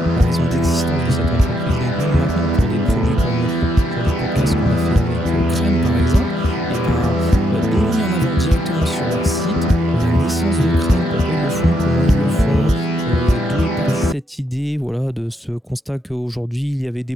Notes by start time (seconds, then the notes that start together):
Already playing: E2 E3 G3 B3 E4 B4
0.06 E2
0.20 E2, kick, floor tom, shaker
0.51 E2, shaker
0.65 floor tom
0.80 B3, shaker
1.09 E3, mid tom, shaker
1.24 floor tom
1.39 G3, kick, shaker
1.69 B3, floor tom, shaker
1.99 E3, shaker
2.14 E2, floor tom
2.28 E2 B3, shaker
2.58 E2 G2, kick, floor tom, shaker
2.73 mid tom
2.88 A2, kick, shaker
3.03 floor tom
3.18 B3, kick, shaker
3.48 E3, shaker
3.62 floor tom
3.77 G3, kick, shaker
4.07 B3, floor tom, shaker
4.36 D2 E3, mid tom, shaker
4.51 floor tom
4.66 E2 B3, mid tom
4.96 E2, kick, floor tom, shaker
5.25 E2, shaker
5.40 floor tom
5.55 B3, shaker
5.84 E3, mid tom, shaker
6.00 floor tom
6.14 G3, kick, shaker
6.44 B3, floor tom, shaker
6.73 E3, shaker
6.88 E2, floor tom
7.03 E2 B3, shaker
7.32 E2 G2, kick, floor tom, shaker
7.63 A2, shaker
7.77 floor tom
7.92 B3, shaker
8.22 E3, mid tom, shaker
8.37 floor tom
8.52 G3, kick, shaker
8.81 B3, floor tom, shaker
9.11 E3, shaker
9.26 floor tom
9.41 B3, shaker
9.56 E2
9.70 E2, kick, floor tom, shaker
10.00 E2, shaker
10.15 floor tom
10.30 B3, shaker
10.60 E3, mid tom, shaker
10.74 floor tom
10.90 G3, kick, shaker
11.19 B3, floor tom, shaker
11.49 E3, shaker
11.64 E2, floor tom
11.79 E2 B3, shaker
12.08 E2 G2, kick, floor tom, shaker
12.24 mid tom
12.39 A2, kick, shaker
12.54 floor tom
12.69 B3, kick, shaker
12.98 E3, shaker
13.13 floor tom
13.28 G3, kick, shaker
13.58 B3, floor tom, shaker
13.88 E3, mid tom, shaker
14.03 floor tom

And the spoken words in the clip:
la raison d'existence de cette entreprise. Donc même maintenant pour des produits comme sur des podcasts qu'on a fait avec euh, Crème par exemple, et ben euh, est mis en avant directement sur leur site la naissance de Crème, pourquoi ils le font, comment ils le font, euh, d'où est partie cette idée, voilà, de ce constat qu'aujourd'hui il y avait des